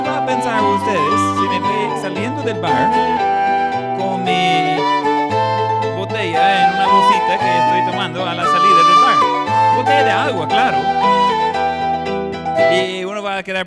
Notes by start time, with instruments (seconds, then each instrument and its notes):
Already playing: violin C4, quena G5
0.04 nylon-string guitar C3, charango E4 G4 C5 E5 G5
0.27 violin B3, nylon-string guitar C4, charango E4 C5 E5 G5, quena A5
0.32 nylon-string guitar E4 G4
0.45 charango E4 C5 G5
0.53 violin C4, quena B5
0.58 nylon-string guitar G2, charango E4 G4 C5 E5 G5
0.81 violin C4, nylon-string guitar C4, charango C5 E5, quena B5
0.85 charango E4 G5, nylon-string guitar E4 G4
0.95 violin D4, charango C5 G5, quena C6
0.99 charango E4
1.07 violin D4, quena D6
1.11 nylon-string guitar G2, charango G4 B4 D5 G5 B5
1.35 nylon-string guitar B3 D4 G4, violin D4, charango B4 D5 G5 B5, quena D6
1.46 violin B3, quena B5, charango B5
1.51 charango B4 D5
1.61 nylon-string guitar D3, violin B3, charango G4 B4 D5 G5, quena B5
1.65 charango B5
1.89 nylon-string guitar B3 D4 G4, charango B4 D5 G5 B5
2.03 charango B4 D5 B5
2.15 nylon-string guitar A2, charango E4 A4 C5 E5 A5
2.41 nylon-string guitar C4 E4 A4, charango E4 A4 E5 A5
2.54 charango E4 A4 A5
2.67 nylon-string guitar E2, violin C4, charango E4 A4 C5 E5 A5, quena A5
2.91 violin B3, charango E4 A4 E5 A5, quena A5
2.95 nylon-string guitar C4 E4 A4
3.06 charango E4 A4 A5
3.17 nylon-string guitar E2, violin G3, charango E4 G4 B4 E5 G5, quena G5
3.46 nylon-string guitar B3 E4 G4, charango E4 B4 E5 G5
3.58 charango E4 B4 G5
3.72 nylon-string guitar B2, charango E4 G4 B4 E5 G5
3.99 nylon-string guitar B3 E4 G4, charango E4 B4 E5 G5
4.11 charango E4 B4 G5
4.25 nylon-string guitar D3, violin F#4, charango A4 D5 F#5, quena F#5
4.52 nylon-string guitar D4, charango A4 D5 F#5
4.65 charango D5 F#5
4.77 nylon-string guitar F#4, charango A4 D5 F#5, violin D5, quena B5
5.03 nylon-string guitar D4, charango A4 D5 F#5, violin A4, quena A5
5.17 charango D5 F#5
5.29 nylon-string guitar A2, charango E4 A4 C5 E5 A5, violin C5, quena A5
5.55 nylon-string guitar A3, charango E4 A4 E5 A5
5.69 charango E4 A4 A5
5.82 nylon-string guitar C4, charango E4 A4 C5 E5 A5
6.09 nylon-string guitar A3, charango E4 A4 E5 A5
6.21 charango E4 A4 A5
6.33 nylon-string guitar E2, charango E4 G4 B4 E5 G5, violin G4, quena G5
6.61 nylon-string guitar E3, charango E4 B4 E5 G5
6.76 charango E4 B4 G5
6.85 nylon-string guitar G3, charango E4 G4 B4 E5 G5, violin B4, quena B5
7.13 nylon-string guitar E3, charango E4 B4 E5 G5, violin A4, quena A5
7.28 charango E4 B4 G5
7.39 nylon-string guitar B2, charango B4 D#5 F#5, violin D#5, quena A5
7.66 nylon-string guitar D#4, charango B4 D#5 F#5
7.79 charango D#5 F#5
7.92 nylon-string guitar F#4, charango B4 D#5 F#5
8.18 nylon-string guitar D#4, charango B4 D#5 F#5
8.32 charango D#5 F#5
8.42 nylon-string guitar D3, charango A4 D5 F#5, violin D5, quena E6
8.47 quena D6
8.69 nylon-string guitar F#4, charango A4 D5 F#5
8.84 charango D5 F#5
8.95 nylon-string guitar A4, charango A4 D5 F#5
9.20 nylon-string guitar F#4, charango A4 D5 F#5, violin B4, quena B5
9.34 charango D5 F#5
9.46 nylon-string guitar A2, charango E4 A4 C5 E5 A5, violin C5, quena A5
9.72 nylon-string guitar C4, charango E4 A4 E5 A5
9.86 charango E4 A4 A5, violin A4, quena G5
9.98 nylon-string guitar E4, charango E4 A4 C5 E5 A5
10.24 nylon-string guitar C4, charango E4 A4 E5 A5
10.37 charango E4 A4 A5
10.50 nylon-string guitar E2, charango E4 G4 B4 E5 G5, violin G4, quena G5
10.75 nylon-string guitar E3, charango E4 B4 E5 G5
10.89 charango E4 B4 G5
11.01 nylon-string guitar G3, charango E4 G4 B4 E5 G5, violin B4, quena B5
11.27 nylon-string guitar E3, charango E4 B4 E5 G5, violin A4, quena B5
11.32 quena A5
11.40 charango E4 B4 G5
11.54 nylon-string guitar E2, charango E4 G4 B4 E5 G5, violin G4, quena G5
11.80 nylon-string guitar E3, charango E4 B4 E5 G5
11.93 charango E4 B4 G5
12.06 nylon-string guitar G3, charango E4 G4 B4 E5 G5
12.32 nylon-string guitar E3, charango E4 B4 E5 G5
12.45 charango E4 B4 G5
12.56 nylon-string guitar E2 B2 E3 B3 G4 B4, violin E4, charango E4 G4 E5, quena E5
12.60 charango B4 G5